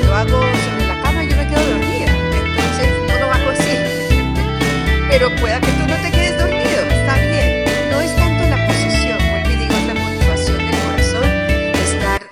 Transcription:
0.03 A1 A2 D3 A3 D4 E4 A4, kick, closed hi-hat
0.27 A1 A3 D4 E4 A4, kick, closed hi-hat
0.42 G4
0.54 A2 D3 A3 D4 E4 F#4, snare, closed hi-hat
0.79 D2 A3 D4 E4 A4, kick, closed hi-hat
1.05 E2 D3 A3 D4 E4 F#4, kick, closed hi-hat
1.30 C2 A3 D4 E4 G4, kick, closed hi-hat
1.55 B1 A2 D3 A3 D4 E4 A4, snare, closed hi-hat
1.80 F#1 A3 D4 E4 A4, open hi-hat
2.06 E1 E2 B2 E3 G3 D4 E4 B4, kick, closed hi-hat
2.31 E1 E3 G3 D4 E4 A4, kick, closed hi-hat
2.46 A4
2.57 E2 B2 E3 G3 D4 E4 G4, snare, closed hi-hat
2.83 F#1 E3 G3 D4 E4 B4, kick, closed hi-hat
3.07 F#1 E3 G3 D4 E4 G4 D5, kick, closed hi-hat
3.32 G1 E3 G3 D4 E4 A4 D5, kick, closed hi-hat
3.58 E2 B2 E3 G3 D4 E4 B4, snare, closed hi-hat
3.83 E3 G3 D4 E4 B4, open hi-hat
4.09 C2 C3 E3 G3 D4 E4 A4, kick, closed hi-hat
4.35 C2 G3 D4 E4 A4, kick, closed hi-hat
4.49 G4
4.60 C3 E3 G3 D4 E4 F#4, snare, closed hi-hat
4.85 C2 G3 D4 E4 G4, kick, closed hi-hat
5.10 D2 E3 G3 D4 E4, kick, closed hi-hat
5.37 E2 G3 D4 E4 F#4, kick, closed hi-hat
5.62 C2 C3 E3 G3 D4 E4 G4, snare, closed hi-hat
5.87 F#1 G3 D4 E4 G4 C5, open hi-hat
6.12 G1 G3 B3 D4 A4 B4 D5, kick, closed hi-hat
6.38 G1 B3 D4 A4, kick, closed hi-hat
6.52 A4
6.63 G3 B3 D4 G4 A4 D5, snare, closed hi-hat
6.89 A1 B3 D4 A4 B4 E5, kick, closed hi-hat
7.15 A1 G3 B3 D4 G4 A4 D5, kick, closed hi-hat
7.39 B1 B3 D4 A4, kick, closed hi-hat
7.65 G1 G3 B3 D4 A4 B4, snare, closed hi-hat
7.90 G1 B3 D4 A4 E5, open hi-hat
8.16 A1 A2 D3 A3 D4 E4 A4, kick, closed hi-hat
8.42 A1 A3 D4 E4, kick, closed hi-hat
8.56 G4
8.66 A2 D3 A3 D4 E4 F#4, snare, closed hi-hat
8.92 D2 A3 D4 E4 A4, kick, closed hi-hat
9.18 E2 D3 A3 D4 E4 F#4, kick, closed hi-hat
9.43 C2 A3 D4 E4 G4, kick, closed hi-hat
9.70 B1 A2 D3 A3 D4 E4 A4, snare, closed hi-hat
9.94 F#1 A3 D4 E4 A4, open hi-hat
10.20 E2 B2 E3 G3 D4 E4 B4, kick, closed hi-hat
10.46 E2 E3 G3 D4 E4 A4, kick, closed hi-hat
10.60 A4
10.72 E2 B2 E3 G3 D4 E4 G4, snare, closed hi-hat
10.97 F#2 E3 G3 D4 E4 B4, kick, closed hi-hat
11.22 F#2 E3 G3 D4 E4 G4 D5, kick, closed hi-hat
11.48 G2 E3 G3 D4 E4 A4, kick, closed hi-hat
11.74 E2 B2 E3 G3 D4 E4 A4 B4, snare, closed hi-hat
11.98 B1 E3 G3 D4 E4 G4, open hi-hat

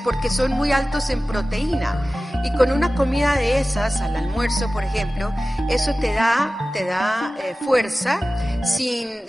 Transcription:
Already playing: G3 A#3 D#4 D#5
0.11 D1 D3 A5
0.31 F#3
0.51 A3 F#5
0.72 D4 G5
0.82 D#1
0.92 D5 A5
0.97 D1
1.12 D1 D4
1.32 A3
1.52 F#3
1.73 A#1 A#2 F5
1.93 D3
2.14 F3 G5
2.34 A#1 A#3 F5
2.54 D4 F5
2.75 A#3
2.84 G5
2.95 F3
3.15 D3 A5
3.35 G1 G2 G5
3.56 D3
3.76 G3 F5
3.95 A#3 G5
4.16 D4 A5
4.36 G1 A#3
4.47 A#5
4.57 G3 A5
4.77 D3 G5
4.97 D#1 D#3 G5
5.17 G3
5.37 A#3 A5
5.58 G1 D#4 G5
5.79 D#5 G5
5.98 D#4
6.09 A5
6.19 A#3
6.39 G3 A#5
6.59 D3 A5
6.79 F#3
7.00 A3 F#5
7.20 D4 G5
7.41 D5 A5
7.61 D4
7.81 A3
8.01 F#3
8.21 A#1 A#2 A#3 A#4 D5 F5
8.42 D3
8.62 F3 G5

